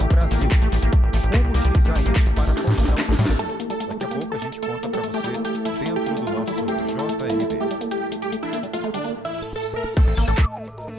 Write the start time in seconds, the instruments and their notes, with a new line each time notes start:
Already playing: ambient pad A3 E4 G4 E5 A5
0.00 analog synth bass A1, closed hi-hat
0.10 acid bass A3, wobble bass C4, kick, closed hi-hat
0.21 analog synth bass A1, wobble bass C4, closed hi-hat
0.29 analog synth bass A1, acid bass A#3, ambient pad D6, open hi-hat
0.41 analog synth bass A1, acid bass G3, closed hi-hat
0.52 acid bass A3, kick, clap, closed hi-hat
0.62 analog synth bass A1, acid bass A3, closed hi-hat
0.72 analog synth bass A1, acid bass G3, open hi-hat
0.82 analog synth bass A1, acid bass A#3, closed hi-hat
0.93 acid bass A3, kick, closed hi-hat
1.03 analog synth bass A1
1.13 analog synth bass A1, acid bass A3, open hi-hat
1.23 analog synth bass A1, closed hi-hat
1.34 acid bass A3, kick, clap, closed hi-hat
1.44 analog synth bass C2
1.54 analog synth bass C2, acid bass A#3, open hi-hat
1.65 analog synth bass C2, acid bass G3, closed hi-hat
1.75 acid bass A3, kick, closed hi-hat
1.85 analog synth bass A1, acid bass A3, wobble bass D4, closed hi-hat
1.95 analog synth bass A1, acid bass G3, open hi-hat
2.06 analog synth bass A1, acid bass A#3, closed hi-hat
2.16 acid bass A3, kick, clap, closed hi-hat
2.26 analog synth bass A1, closed hi-hat
2.36 analog synth bass A1, acid bass A3, open hi-hat
2.47 analog synth bass A1, open hi-hat
2.57 acid bass A3, snare, closed hi-hat
2.67 analog synth bass A2, snare, closed hi-hat
2.78 analog synth bass A1, acid bass A#3, open hi-hat
2.84 analog synth bass A#1, acid bass G3, snare, closed hi-hat
2.98 acid bass A3, snare, clap, closed hi-hat
3.08 analog synth bass A1, acid bass A3, snare
3.19 analog synth bass A2, acid bass G3, wobble bass A3, open hi-hat
3.26 analog synth bass A1, acid bass A#3, snare, closed hi-hat
3.39 acid bass A3, ambient pad A3 A4, supersaw synth A4, closed hi-hat
3.49 closed hi-hat
3.54 ambient pad E4
3.60 acid bass A#3, closed hi-hat
3.70 acid bass G3, supersaw synth A4, closed hi-hat
3.80 acid bass A3, closed hi-hat
3.91 acid bass A3, ambient pad E5, closed hi-hat
4.01 acid bass G3, supersaw synth G4, closed hi-hat
4.11 acid bass A#3, closed hi-hat
4.21 acid bass A3, closed hi-hat
4.32 supersaw synth A4
4.36 ambient pad A5
4.42 acid bass A3, closed hi-hat
4.52 closed hi-hat
4.62 acid bass A3, supersaw synth A4, closed hi-hat
4.83 acid bass A#3, closed hi-hat
4.93 acid bass G3, supersaw synth A4, closed hi-hat
5.04 acid bass A3, closed hi-hat
5.14 acid bass A3, supersaw synth G4, closed hi-hat
5.24 acid bass G3, closed hi-hat
5.34 acid bass A#3, closed hi-hat
5.45 acid bass A3, supersaw synth G4, closed hi-hat
5.55 closed hi-hat
5.65 acid bass A3, supersaw synth E4, closed hi-hat
5.76 closed hi-hat
5.86 acid bass A3, closed hi-hat
5.96 supersaw synth G4
6.06 acid bass A#3, closed hi-hat
6.17 acid bass G3, closed hi-hat
6.27 acid bass A3, supersaw synth F4, closed hi-hat
6.37 acid bass A3
6.47 acid bass G3, supersaw synth E4, closed hi-hat
6.58 acid bass A#3, closed hi-hat
6.68 acid bass A3, wobble bass C4, supersaw synth G4, closed hi-hat
6.78 wobble bass C4, closed hi-hat
6.89 acid bass A3, closed hi-hat
6.99 supersaw synth A4, closed hi-hat
7.09 acid bass A3, closed hi-hat
7.19 closed hi-hat
7.30 acid bass A#3, supersaw synth E4, closed hi-hat
7.40 acid bass G3, closed hi-hat
7.50 acid bass A3, closed hi-hat
7.60 acid bass A3, supersaw synth G4
7.71 acid bass G3, closed hi-hat
7.81 acid bass A#3, closed hi-hat
7.91 acid bass A3, supersaw synth G4, closed hi-hat
8.12 acid bass A3, closed hi-hat
8.22 supersaw synth G4, closed hi-hat
8.32 acid bass A3, closed hi-hat
8.43 wobble bass D4, supersaw synth E4, closed hi-hat
8.53 acid bass A#3, closed hi-hat
8.63 acid bass G3, closed hi-hat
8.73 acid bass A3, supersaw synth F4, closed hi-hat
8.84 acid bass A3, closed hi-hat
8.94 acid bass G3, supersaw synth D4, closed hi-hat
9.04 acid bass A#3, closed hi-hat
9.25 supersaw synth E4
9.56 supersaw synth A4
9.76 supersaw synth A#4
9.97 ambient pad A3 A4, acid bass A3, wobble bass C4, supersaw synth A4, kick, closed hi-hat, crash
10.07 analog synth bass A1, wobble bass C4
10.17 analog synth bass A1, acid bass A#3, open hi-hat
10.28 analog synth bass A1, acid bass G3, supersaw synth A4, closed hi-hat
10.38 acid bass A3, kick, clap, closed hi-hat